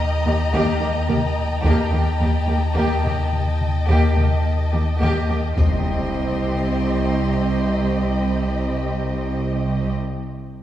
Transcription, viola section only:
0.26 0.34 A#3 soft
0.54 0.80 A#3 medium
0.81 0.89 A#3 soft
1.09 1.17 A#3 soft
1.64 1.90 A#3 medium
1.91 1.99 A#3 soft
2.20 2.28 A#3 soft
2.48 2.56 A#3 soft
2.75 3.02 A#3 soft
3.03 3.11 A#3 soft
3.87 4.14 A#3 soft
4.15 4.23 A#3 soft
4.72 4.80 A#3 soft
5.00 5.26 A#3 soft
5.28 5.36 A#3 soft
5.57 9.93 C4 soft

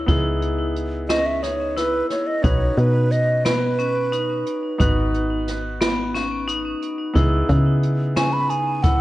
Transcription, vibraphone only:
0.08 0.65 E4 medium
1.09 1.38 C#4 medium
1.43 1.72 D#4 medium
1.77 2.34 E4 medium
2.44 3.01 D#4 medium
3.45 3.74 B3 medium
3.79 4.07 C#4 medium
4.12 4.70 D#4 medium
4.79 5.37 D#4 medium
5.81 6.09 B3 medium
6.14 6.43 C#4 medium
6.48 7.05 D#4 medium
7.15 7.73 E4 medium
8.17 8.45 C#4 medium
8.50 8.79 D#4 medium
8.84 9.01 E4 medium

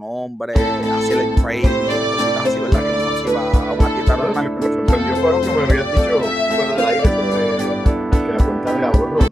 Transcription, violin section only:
0.57 0.82 A4 medium
0.83 1.33 A4 medium
1.64 1.89 C5 medium
1.91 2.45 D5 medium
2.46 2.73 C5 medium
2.73 3.27 D5 medium
3.27 3.77 B4 medium
3.82 4.35 A4 medium
4.88 5.14 A4 medium
5.15 5.70 C5 medium
5.69 6.24 D5 medium
6.22 6.73 E5 medium
6.77 7.03 F5 medium
7.04 7.85 D5 medium
9.21 9.28 A4 medium

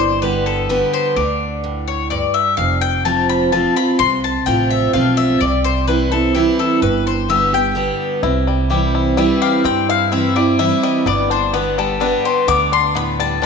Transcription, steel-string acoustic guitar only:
0.00 0.65 G2 medium
0.22 0.67 D3 medium
0.22 0.67 G3 medium
0.22 0.68 B3 medium
0.22 0.68 G4 medium
0.69 1.14 D3 medium
0.69 1.14 G3 medium
0.69 1.15 B3 medium
0.69 1.15 G4 loud
1.17 2.06 D3 medium
1.64 2.09 A2 medium
2.11 2.56 G2 medium
2.58 3.48 F2 medium
3.05 3.50 F3 medium
3.05 3.50 A3 medium
3.05 3.50 C4 medium
3.05 3.51 F4 medium
3.52 3.75 F3 medium
3.52 3.76 A3 medium
3.52 3.76 C4 medium
3.52 3.75 F4 loud
3.76 3.99 C4 medium
3.76 3.98 F4 medium
3.99 4.89 C3 medium
4.46 4.91 F3 medium
4.46 4.92 A3 medium
4.46 4.92 C4 medium
4.46 4.92 F4 medium
4.94 5.38 F3 medium
4.94 5.39 A3 medium
4.94 5.39 C4 loud
4.94 5.39 F4 medium
5.41 6.30 C3 medium
5.87 6.11 E3 medium
5.87 6.11 G3 medium
5.87 6.11 C4 medium
5.87 6.11 E4 medium
6.12 6.35 C4 medium
6.12 6.34 E4 medium
6.35 6.80 E3 medium
6.35 6.80 G3 medium
6.35 6.80 C4 loud
6.35 6.80 E4 medium
6.82 7.72 G2 medium
7.29 7.52 D3 medium
7.29 7.53 G3 medium
7.29 7.53 B3 medium
7.29 7.51 G4 medium
7.53 7.75 B3 soft
7.53 7.75 G4 medium
7.75 8.20 D3 medium
7.75 8.21 G3 loud
7.75 8.21 B3 medium
7.75 8.21 G4 loud
8.23 9.13 C3 medium
8.70 9.15 E3 medium
8.70 9.15 G3 medium
8.70 9.16 C4 medium
8.70 9.16 E4 medium
9.17 9.62 E3 medium
9.17 9.62 G3 medium
9.17 9.63 C4 loud
9.17 9.63 E4 medium
9.64 10.54 G2 medium
10.11 10.35 E3 medium
10.11 10.35 G3 medium
10.11 10.35 C4 medium
10.11 10.34 E4 medium
10.35 10.59 C4 medium
10.35 10.58 E4 medium
10.59 11.04 E3 medium
10.59 11.04 G3 medium
10.59 11.04 C4 loud
10.59 11.04 E4 loud
11.06 11.96 G2 medium
11.53 11.98 D3 medium
11.53 11.98 G3 medium
11.53 11.99 B3 medium
11.53 11.99 G4 medium
12.00 12.45 D3 medium
12.00 12.46 G3 medium
12.00 12.46 B3 medium
12.00 12.46 G4 medium
12.48 13.37 D3 medium
12.95 13.40 A2 medium
13.42 13.46 G2 medium

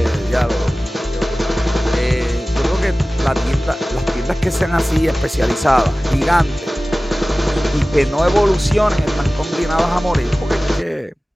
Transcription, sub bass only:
0.00 0.13 D2 medium
0.14 0.84 A1 loud
1.03 1.56 E1 medium
1.57 2.27 A1 medium
2.28 2.37 A1 medium
2.47 2.63 A1 medium
2.64 2.99 A1 medium
3.00 3.70 A1 loud
3.89 4.42 E1 medium
4.43 5.13 A1 loud
5.14 5.23 A1 medium
5.32 5.49 A1 medium
5.68 5.84 E1 medium
5.86 6.56 G1 medium
6.75 7.27 D1 medium
7.29 7.99 G1 loud
8.00 8.09 G1 medium
8.18 8.34 G1 medium
8.36 8.70 G1 medium
8.71 9.42 G1 loud
9.61 10.13 D1 medium
10.15 10.83 G1 medium

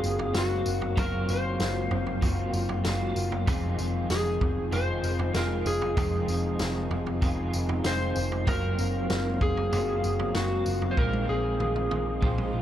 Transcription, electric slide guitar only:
0.00 0.38 G#4 loud
0.37 1.00 F#4 medium
0.99 1.30 A#4 loud
1.30 2.50 C5 medium
4.11 4.75 G#4 medium
4.73 5.35 C5 loud
5.36 5.68 A#4 medium
5.67 7.50 G#4 medium
7.86 8.50 C5 loud
8.48 9.42 A#4 loud
9.42 10.38 G#4 loud
10.36 10.92 F#4 medium
10.91 10.98 C5 medium
10.98 11.29 A#4 loud
11.29 12.50 G#4 medium

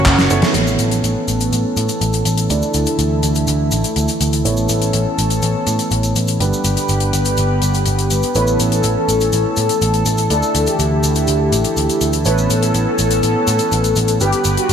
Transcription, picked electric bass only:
0.06 0.28 F#1 loud
0.30 0.41 F#1 loud
0.55 0.77 A1 medium
0.79 1.01 A1 medium
1.04 1.15 A1 medium
1.28 1.50 A1 medium
1.52 1.63 A1 medium
1.77 1.88 A2 medium
2.01 2.23 A1 medium
2.26 2.47 A1 medium
2.50 2.61 D2 medium
2.75 2.85 D2 medium
2.99 3.21 D2 medium
3.23 3.45 D2 medium
3.48 3.69 D2 medium
3.72 3.83 A1 loud
3.96 4.07 D2 medium
4.21 4.43 D2 medium
4.45 4.67 A1 medium
4.69 4.91 A1 medium
4.94 5.05 A1 medium
5.18 5.40 A1 medium
5.43 5.54 A1 medium
5.67 5.78 A2 medium
5.91 6.13 A1 medium
6.16 6.38 A1 medium
6.40 6.51 G1 loud
6.64 6.76 G1 medium
6.89 7.11 G1 medium
7.14 7.35 G1 medium
7.38 7.60 G1 medium
7.62 7.84 G1 medium
7.87 8.08 G1 medium
8.11 8.22 G1 medium
8.35 8.57 A1 medium
8.60 8.82 A1 medium
8.84 8.95 A1 medium
9.08 9.30 A1 medium
9.33 9.44 A1 medium
9.57 9.68 A2 medium
9.82 10.04 A1 medium
10.06 10.28 A1 medium
10.30 10.41 D2 loud
10.55 10.66 D2 medium
10.79 11.01 D2 medium
11.04 11.26 D2 medium
11.28 11.50 D2 medium
11.53 11.63 A1 loud
11.77 11.88 D2 medium
12.01 12.23 D2 medium
12.26 12.47 A1 loud
12.50 12.72 A1 medium
12.75 12.85 A1 medium
12.99 13.21 A1 medium
13.23 13.34 A1 medium
13.48 13.59 A2 medium
13.72 13.94 A1 medium
13.96 14.18 A1 medium
14.21 14.32 G1 loud
14.45 14.56 G1 medium

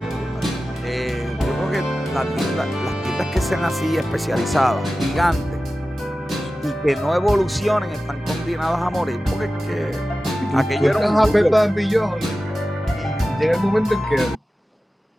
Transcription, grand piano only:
0.00 0.38 A2 medium
0.00 1.35 A3 medium
0.00 1.36 C4 medium
0.00 1.36 E4 medium
0.00 1.37 G4 medium
0.00 1.38 C5 medium
1.38 2.34 D3 medium
1.38 2.34 A3 medium
1.38 2.38 C4 medium
1.38 2.34 D4 medium
1.38 2.39 F#4 medium
1.38 1.47 B4 medium
1.48 2.42 C5 medium
2.35 3.31 G3 medium
2.35 3.35 A3 medium
2.35 3.35 D4 medium
2.35 3.36 F4 medium
2.35 3.34 G4 medium
2.35 2.45 B4 medium
2.45 3.36 C5 medium
3.34 4.30 G2 medium
3.34 4.33 E4 medium
3.34 4.33 G4 medium
3.34 4.33 C5 medium
4.32 5.28 G2 medium
4.32 5.31 B3 medium
4.32 5.32 D4 medium
4.32 5.32 F4 medium
4.32 5.33 G4 medium
4.32 4.41 C5 medium
4.41 5.36 D5 medium
5.32 6.27 E3 soft
5.32 6.27 B3 soft
5.32 6.27 D4 medium
5.99 6.29 B4 medium
6.31 6.65 C5 medium
6.64 6.91 D5 medium
6.88 6.96 E5 medium
6.97 7.59 D#5 medium
7.29 8.24 G3 soft
7.29 8.24 A#3 soft
7.29 8.24 C4 medium
7.62 9.22 C5 medium
8.92 9.22 G3 soft
8.92 9.22 A#3 soft
8.92 9.23 C4 soft
9.25 10.20 G3 soft
9.25 10.20 G#3 soft
9.25 10.21 D4 medium
9.93 10.10 D5 medium
10.10 10.26 F5 medium
10.25 10.69 F3 medium
10.25 10.69 A3 soft
10.25 10.69 C4 medium
10.25 10.60 A5 medium
10.59 10.71 G5 medium
10.71 10.75 E5 medium
10.76 10.90 F5 medium
10.92 11.86 E5 medium
11.23 11.67 E3 soft
11.23 11.67 G3 soft
11.23 11.68 C4 soft
12.22 13.17 F3 soft
12.22 13.17 A3 soft
12.22 13.17 B3 medium
12.49 12.56 C#5 medium
12.55 12.85 D5 medium
12.84 12.88 E5 medium
12.89 13.05 F5 medium
13.04 13.21 G5 medium
13.20 13.64 C3 soft
13.20 13.65 G3 soft
13.20 13.65 B3 medium
13.20 13.55 A5 medium
13.54 13.88 B5 medium
13.88 14.04 C6 medium
14.04 14.33 A#5 medium
14.20 14.35 D3 medium
14.20 14.35 E3 soft
14.20 14.35 A#3 medium

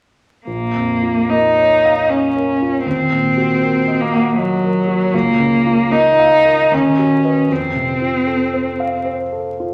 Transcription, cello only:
0.47 1.31 A#3 soft
1.30 2.10 D#4 soft
2.09 2.85 C#4 soft
2.86 4.02 C4 soft
4.01 4.37 A#3 soft
4.37 5.16 F#3 soft
5.14 5.93 A#3 medium
5.92 6.74 D#4 medium
6.73 7.53 C#4 soft
7.52 9.07 C4 soft

